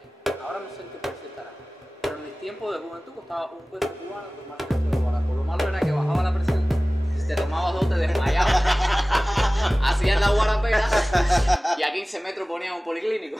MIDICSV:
0, 0, Header, 1, 3, 480
1, 0, Start_track
1, 0, Tempo, 444444
1, 1243, Time_signature, 4, 2, 24, 8
1, 12480, End_track
2, 0, Start_track
2, 0, Title_t, "808-style bass"
2, 0, Program_c, 0, 38
2, 5083, Note_on_c, 0, 38, 119
2, 5313, Note_off_c, 0, 38, 0
2, 5322, Note_on_c, 0, 38, 104
2, 6244, Note_off_c, 0, 38, 0
2, 6283, Note_on_c, 0, 50, 105
2, 6629, Note_off_c, 0, 50, 0
2, 6642, Note_on_c, 0, 38, 105
2, 6988, Note_off_c, 0, 38, 0
2, 7003, Note_on_c, 0, 38, 116
2, 7233, Note_off_c, 0, 38, 0
2, 7243, Note_on_c, 0, 38, 103
2, 8400, Note_off_c, 0, 38, 0
2, 8442, Note_on_c, 0, 38, 108
2, 8903, Note_off_c, 0, 38, 0
2, 8923, Note_on_c, 0, 31, 110
2, 9153, Note_off_c, 0, 31, 0
2, 9162, Note_on_c, 0, 31, 106
2, 10084, Note_off_c, 0, 31, 0
2, 10124, Note_on_c, 0, 31, 107
2, 10363, Note_on_c, 0, 38, 96
2, 10379, Note_off_c, 0, 31, 0
2, 10477, Note_off_c, 0, 38, 0
2, 10482, Note_on_c, 0, 31, 101
2, 10828, Note_off_c, 0, 31, 0
2, 10843, Note_on_c, 0, 31, 112
2, 11073, Note_off_c, 0, 31, 0
2, 11083, Note_on_c, 0, 31, 103
2, 12004, Note_off_c, 0, 31, 0
2, 12044, Note_on_c, 0, 31, 105
2, 12274, Note_off_c, 0, 31, 0
2, 12283, Note_on_c, 0, 31, 108
2, 12480, Note_off_c, 0, 31, 0
2, 12480, End_track
3, 0, Start_track
3, 0, Title_t, "Cajon"
3, 43, Note_on_c, 9, 38, 46
3, 151, Note_off_c, 9, 38, 0
3, 283, Note_on_c, 9, 38, 107
3, 391, Note_off_c, 9, 38, 0
3, 523, Note_on_c, 9, 38, 37
3, 631, Note_off_c, 9, 38, 0
3, 763, Note_on_c, 9, 38, 39
3, 823, Note_off_c, 9, 38, 0
3, 823, Note_on_c, 9, 38, 38
3, 883, Note_off_c, 9, 38, 0
3, 883, Note_on_c, 9, 38, 37
3, 943, Note_off_c, 9, 38, 0
3, 943, Note_on_c, 9, 38, 37
3, 1003, Note_off_c, 9, 38, 0
3, 1003, Note_on_c, 9, 38, 45
3, 1111, Note_off_c, 9, 38, 0
3, 1124, Note_on_c, 9, 38, 93
3, 1232, Note_off_c, 9, 38, 0
3, 1243, Note_on_c, 9, 38, 41
3, 1351, Note_off_c, 9, 38, 0
3, 1483, Note_on_c, 9, 38, 39
3, 1591, Note_off_c, 9, 38, 0
3, 1723, Note_on_c, 9, 38, 44
3, 1831, Note_off_c, 9, 38, 0
3, 1963, Note_on_c, 9, 38, 46
3, 2071, Note_off_c, 9, 38, 0
3, 2202, Note_on_c, 9, 38, 104
3, 2310, Note_off_c, 9, 38, 0
3, 2363, Note_on_c, 9, 38, 40
3, 2443, Note_off_c, 9, 38, 0
3, 2443, Note_on_c, 9, 38, 37
3, 2551, Note_off_c, 9, 38, 0
3, 2683, Note_on_c, 9, 38, 29
3, 2791, Note_off_c, 9, 38, 0
3, 2803, Note_on_c, 9, 38, 44
3, 2911, Note_off_c, 9, 38, 0
3, 2923, Note_on_c, 9, 38, 46
3, 3031, Note_off_c, 9, 38, 0
3, 3163, Note_on_c, 9, 38, 43
3, 3271, Note_off_c, 9, 38, 0
3, 3403, Note_on_c, 9, 38, 23
3, 3483, Note_off_c, 9, 38, 0
3, 3483, Note_on_c, 9, 38, 33
3, 3563, Note_off_c, 9, 38, 0
3, 3563, Note_on_c, 9, 38, 39
3, 3643, Note_off_c, 9, 38, 0
3, 3643, Note_on_c, 9, 38, 47
3, 3751, Note_off_c, 9, 38, 0
3, 3883, Note_on_c, 9, 38, 39
3, 3963, Note_off_c, 9, 38, 0
3, 3963, Note_on_c, 9, 38, 40
3, 4043, Note_off_c, 9, 38, 0
3, 4043, Note_on_c, 9, 38, 41
3, 4122, Note_off_c, 9, 38, 0
3, 4122, Note_on_c, 9, 38, 105
3, 4230, Note_off_c, 9, 38, 0
3, 4243, Note_on_c, 9, 38, 32
3, 4351, Note_off_c, 9, 38, 0
3, 4363, Note_on_c, 9, 38, 22
3, 4422, Note_off_c, 9, 38, 0
3, 4422, Note_on_c, 9, 38, 27
3, 4483, Note_off_c, 9, 38, 0
3, 4483, Note_on_c, 9, 38, 33
3, 4542, Note_off_c, 9, 38, 0
3, 4542, Note_on_c, 9, 38, 38
3, 4603, Note_off_c, 9, 38, 0
3, 4603, Note_on_c, 9, 38, 29
3, 4683, Note_off_c, 9, 38, 0
3, 4683, Note_on_c, 9, 38, 37
3, 4762, Note_off_c, 9, 38, 0
3, 4762, Note_on_c, 9, 38, 45
3, 4843, Note_off_c, 9, 38, 0
3, 4843, Note_on_c, 9, 38, 45
3, 4951, Note_off_c, 9, 38, 0
3, 4963, Note_on_c, 9, 38, 95
3, 5071, Note_off_c, 9, 38, 0
3, 5083, Note_on_c, 9, 36, 110
3, 5191, Note_off_c, 9, 36, 0
3, 5322, Note_on_c, 9, 36, 96
3, 5430, Note_off_c, 9, 36, 0
3, 5563, Note_on_c, 9, 38, 48
3, 5671, Note_off_c, 9, 38, 0
3, 5803, Note_on_c, 9, 38, 47
3, 5911, Note_off_c, 9, 38, 0
3, 6042, Note_on_c, 9, 38, 108
3, 6123, Note_off_c, 9, 38, 0
3, 6123, Note_on_c, 9, 38, 30
3, 6203, Note_off_c, 9, 38, 0
3, 6203, Note_on_c, 9, 38, 39
3, 6283, Note_on_c, 9, 36, 98
3, 6311, Note_off_c, 9, 38, 0
3, 6391, Note_off_c, 9, 36, 0
3, 6523, Note_on_c, 9, 38, 28
3, 6631, Note_off_c, 9, 38, 0
3, 6642, Note_on_c, 9, 36, 88
3, 6750, Note_off_c, 9, 36, 0
3, 6763, Note_on_c, 9, 38, 45
3, 6871, Note_off_c, 9, 38, 0
3, 7003, Note_on_c, 9, 36, 110
3, 7111, Note_off_c, 9, 36, 0
3, 7243, Note_on_c, 9, 36, 92
3, 7351, Note_off_c, 9, 36, 0
3, 7483, Note_on_c, 9, 38, 46
3, 7591, Note_off_c, 9, 38, 0
3, 7723, Note_on_c, 9, 38, 45
3, 7831, Note_off_c, 9, 38, 0
3, 7962, Note_on_c, 9, 38, 107
3, 8070, Note_off_c, 9, 38, 0
3, 8203, Note_on_c, 9, 38, 36
3, 8311, Note_off_c, 9, 38, 0
3, 8442, Note_on_c, 9, 36, 90
3, 8503, Note_on_c, 9, 38, 38
3, 8550, Note_off_c, 9, 36, 0
3, 8563, Note_off_c, 9, 38, 0
3, 8563, Note_on_c, 9, 38, 37
3, 8623, Note_off_c, 9, 38, 0
3, 8623, Note_on_c, 9, 38, 39
3, 8683, Note_off_c, 9, 38, 0
3, 8683, Note_on_c, 9, 38, 47
3, 8791, Note_off_c, 9, 38, 0
3, 8803, Note_on_c, 9, 38, 99
3, 8911, Note_off_c, 9, 38, 0
3, 8923, Note_on_c, 9, 36, 111
3, 9031, Note_off_c, 9, 36, 0
3, 9163, Note_on_c, 9, 36, 92
3, 9271, Note_off_c, 9, 36, 0
3, 9403, Note_on_c, 9, 38, 45
3, 9511, Note_off_c, 9, 38, 0
3, 9643, Note_on_c, 9, 38, 47
3, 9751, Note_off_c, 9, 38, 0
3, 9882, Note_on_c, 9, 38, 109
3, 9963, Note_off_c, 9, 38, 0
3, 9963, Note_on_c, 9, 38, 31
3, 10043, Note_off_c, 9, 38, 0
3, 10043, Note_on_c, 9, 38, 39
3, 10123, Note_on_c, 9, 36, 99
3, 10151, Note_off_c, 9, 38, 0
3, 10231, Note_off_c, 9, 36, 0
3, 10363, Note_on_c, 9, 38, 28
3, 10471, Note_off_c, 9, 38, 0
3, 10483, Note_on_c, 9, 36, 86
3, 10591, Note_off_c, 9, 36, 0
3, 10603, Note_on_c, 9, 38, 47
3, 10711, Note_off_c, 9, 38, 0
3, 10843, Note_on_c, 9, 36, 106
3, 10951, Note_off_c, 9, 36, 0
3, 11083, Note_on_c, 9, 36, 93
3, 11163, Note_on_c, 9, 38, 33
3, 11191, Note_off_c, 9, 36, 0
3, 11243, Note_off_c, 9, 38, 0
3, 11243, Note_on_c, 9, 38, 40
3, 11323, Note_off_c, 9, 38, 0
3, 11323, Note_on_c, 9, 38, 46
3, 11431, Note_off_c, 9, 38, 0
3, 11563, Note_on_c, 9, 38, 39
3, 11643, Note_off_c, 9, 38, 0
3, 11643, Note_on_c, 9, 38, 40
3, 11723, Note_off_c, 9, 38, 0
3, 11723, Note_on_c, 9, 38, 40
3, 11803, Note_off_c, 9, 38, 0
3, 11803, Note_on_c, 9, 38, 109
3, 11911, Note_off_c, 9, 38, 0
3, 11923, Note_on_c, 9, 38, 33
3, 12031, Note_off_c, 9, 38, 0
3, 12044, Note_on_c, 9, 36, 100
3, 12103, Note_on_c, 9, 38, 28
3, 12152, Note_off_c, 9, 36, 0
3, 12163, Note_off_c, 9, 38, 0
3, 12163, Note_on_c, 9, 38, 33
3, 12223, Note_off_c, 9, 38, 0
3, 12223, Note_on_c, 9, 38, 36
3, 12283, Note_on_c, 9, 36, 89
3, 12331, Note_off_c, 9, 38, 0
3, 12363, Note_on_c, 9, 38, 38
3, 12391, Note_off_c, 9, 36, 0
3, 12443, Note_off_c, 9, 38, 0
3, 12443, Note_on_c, 9, 38, 44
3, 12480, Note_off_c, 9, 38, 0
3, 12480, End_track
0, 0, End_of_file